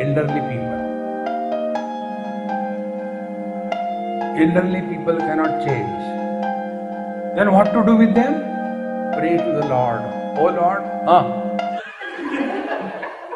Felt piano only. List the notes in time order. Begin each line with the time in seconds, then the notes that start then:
Already playing: D#5
0.29 G5
1.26 F5
1.52 D#5
1.75 G#5
2.49 G5
3.72 F5
4.21 G#5
5.20 G5
5.44 F5
5.68 G#5
6.43 G5
7.65 D#5
8.16 G5
9.13 F5
9.38 D#5
9.62 G#5
10.36 G5
11.59 F5